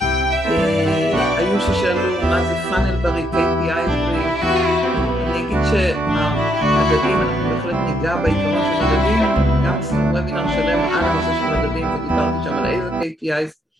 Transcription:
Already playing: violin G5
0.02 upright bass C2, accordion C4 E4 G4
0.30 violin E5
0.44 accordion C4 E4 A4
0.56 upright bass G2, violin D5
0.79 violin F#5
0.85 accordion C4 E4 G4, violin E5
1.12 upright bass B1, accordion B3 D4 F#4, violin F#5
1.18 violin F#5 G5
1.22 violin D5 F#5
1.28 violin D5
1.40 violin B4
1.53 accordion B3 D4 E4
1.67 upright bass F#2, violin B4
1.75 violin A4
1.81 violin B4
1.94 accordion B3 D4 A4, violin C5
2.09 violin D5
2.21 upright bass E2, accordion B3 E4 G4, violin E5
2.63 accordion B3 E4 G4
2.77 upright bass B1
3.05 accordion B3 E4 G4
3.32 upright bass E2, accordion B3 E4 G4
3.74 accordion B3 E4 G4
3.86 upright bass B1, violin D4
4.14 accordion B3 E4 G4, violin E4
4.41 upright bass E2, accordion B3 E4 G4, violin F#4
4.55 violin E4
4.83 accordion B3 E4 G4, violin C4
4.96 upright bass B1, violin B3
5.03 violin A3
5.10 violin B3
5.25 accordion B3 E4 G4
5.52 upright bass D2, accordion A3 D4 F#4
5.93 accordion A3 D4 F#4
6.07 upright bass A1, violin D4
6.34 accordion A3 D4 F#4, violin E4
6.55 violin G4
6.61 upright bass D2, accordion A3 D4 F#4, violin F#4
6.76 violin E4
7.02 accordion A3 D4 F#4, violin C4
7.16 upright bass A1, violin B3
7.44 accordion A3 D4 F#4
7.58 violin C4
7.71 upright bass C2, accordion G3 C4 E4
8.13 accordion G3 C4 D4
8.25 upright bass G2, violin D4
8.33 violin C4
8.40 violin D4
8.53 accordion G3 C4 D4, violin E4
8.80 upright bass C2, accordion G3 C4 E4, violin F#4
8.93 violin E4
9.21 accordion G3 C4 E4, violin C4
9.34 upright bass C#2, violin B3
9.63 accordion G3 C4 E4
9.90 upright bass D2, accordion F#3 A3 D4
10.31 accordion F#3 A3 D4
10.44 upright bass A1, violin D4
10.52 violin C4
10.58 violin D4
10.72 accordion F#3 A3 D4, violin E4
10.85 violin F#4
10.99 upright bass E2, accordion G3 B3 E4, violin E4
11.06 violin F#4
11.12 violin E4
11.41 accordion G3 B3 E4
11.54 upright bass B1
11.81 accordion G3 B3 E4
12.09 upright bass E2, accordion G3 B3 E4
12.50 accordion G3 B3 E4
12.64 upright bass B1
12.91 accordion G3 B3 E4

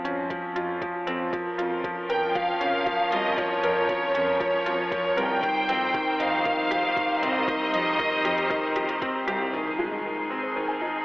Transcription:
Already playing: upright piano F3 C4 C#4 F4
0.05 cello section F2, upright piano C#4, closed hi-hat
0.30 upright piano F3, kick, closed hi-hat
0.55 cello section F2, upright piano F4, closed hi-hat
0.82 upright piano F3, kick, closed hi-hat
1.07 cello section F2, upright piano C4, closed hi-hat
1.33 string quartet F3 C#4 A#4, upright piano F3, kick, closed hi-hat
1.58 cello section F2, upright piano F4, closed hi-hat
1.84 upright piano F3, kick, closed hi-hat
2.10 cello section F2, upright piano A#4, violin section G5, closed hi-hat
2.35 upright piano F3, violin section F5, kick, closed hi-hat
2.61 cello section F2, upright piano C#4, closed hi-hat
2.86 upright piano F3, kick, closed hi-hat
3.12 cello section C2, upright piano F4, violin section D#5, closed hi-hat
3.38 upright piano F3, violin section C#5, kick, closed hi-hat
3.64 cello section F2, upright piano A#4, closed hi-hat
3.89 upright piano F3, kick, closed hi-hat
4.14 cello section F2, upright piano C#4, closed hi-hat
4.40 upright piano F3, kick, closed hi-hat
4.66 cello section F2, upright piano F4, closed hi-hat
4.92 upright piano F3, kick, closed hi-hat
5.17 cello section C2, upright piano A#4, violin section G5, closed hi-hat
5.43 upright piano D#3, string quartet G3 D#4 C5, kick, closed hi-hat
5.69 cello section F2, upright piano C4, closed hi-hat
5.94 upright piano D#3, kick, closed hi-hat
6.20 cello section F2, upright piano D#4, violin section F5, closed hi-hat
6.45 upright piano D#3, kick, closed hi-hat
6.71 cello section F2, upright piano G4, closed hi-hat
6.96 upright piano D#3, kick, closed hi-hat
7.22 cello section C2, upright piano C4, violin section D#5, closed hi-hat
7.48 upright piano D#3, kick, closed hi-hat
7.73 cello section F2, upright piano D#4, closed hi-hat
7.99 upright piano D#3, kick, closed hi-hat
8.25 cello section F2, upright piano G4, closed hi-hat
8.38 closed hi-hat
8.50 upright piano D#3, kick, closed hi-hat
8.76 cello section F2, upright piano G4, closed hi-hat
8.89 closed hi-hat
9.02 upright piano C4, kick, closed hi-hat
9.27 cello section C2, upright piano G4, closed hi-hat
9.53 upright piano D#3, string quartet F3 D#4 G#4, synth arpeggio sound D#4, impact
9.78 upright piano G#3, synth arpeggio sound F4
9.91 synth arpeggio sound D#4
10.05 upright piano D#3
10.30 upright piano C4
10.43 synth arpeggio sound C5
10.56 upright piano D#3, synth arpeggio sound C5
10.68 synth arpeggio sound G#5
10.81 upright piano D#4, synth arpeggio sound F4

